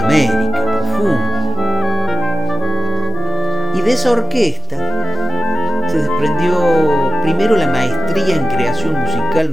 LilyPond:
<<
  \new Staff \with { instrumentName = "Flute" } { \time 3/4 \key d \minor \tempo 4 = 115 g''4 cis''4 e''8 f''8 | g''2 e''4 | f''2~ f''8 r8 | \key f \major f''8 e''16 f''16 a''8 bes''8 a''8 c'''16 bes''16 |
a''8 g''8 bes''8 a''16 g''16 f''4 | e''8 cis''16 e''16 g''8 a''8 g''8 bes''16 a''16 | }
  \new Staff \with { instrumentName = "Oboe" } { \time 3/4 \key d \minor e''8 g''8 f''16 e''8 d''16 cis''8. r16 | e''8 cis''8 bes'16 c''8 d''16 cis''8. cis''16 | d''2 r4 | \key f \major a'16 c''16 a'16 c''16 a'16 c''16 a'16 c''16 a'16 c''16 a'16 c''16 |
g'16 bes'16 g'16 bes'16 g'16 bes'16 g'16 bes'16 g'16 bes'16 g'16 bes'16 | g'16 bes'16 g'16 bes'16 g'16 bes'16 g'16 bes'16 g'16 bes'16 g'16 bes'16 | }
  \new Staff \with { instrumentName = "Clarinet" } { \time 3/4 \key d \minor cis'8 cis'8 cis'8 cis'8 cis'8 cis'8 | cis'4 d'4 e'4 | f'2~ f'8 r8 | \key f \major c'16 f'16 c'16 f'16 c'16 f'16 c'16 f'16 c'16 f'16 c'16 f'16 |
d'16 f'16 d'16 f'16 d'16 f'16 d'16 f'16 d'16 f'16 d'16 f'16 | cis'16 bes16 cis'16 bes16 cis'16 bes16 cis'16 bes16 cis'16 bes16 cis'16 bes16 | }
  \new Staff \with { instrumentName = "French horn" } { \clef bass \time 3/4 \key d \minor a8 a8 a8 a8 a8 a8 | g4 f4 g4 | f2~ f8 r8 | \key f \major f16 a16 f16 a16 f16 a16 f16 a16 f16 a16 f16 a16 |
f16 g16 f16 g16 f16 g16 f16 g16 f16 g16 f16 g16 | e16 g16 e16 g16 e16 g16 e16 g16 e16 g16 e16 g16 | }
  \new Staff \with { instrumentName = "Bassoon" } { \clef bass \time 3/4 \key d \minor a,4 a,4 a,4 | a,4 bes,4 a,4 | d2~ d8 r8 | \key f \major f,2.~ |
f,2. | e,2. | }
>>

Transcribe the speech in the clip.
América profunda. Y de esa orquesta se desprendió primero la maestría en creación musical,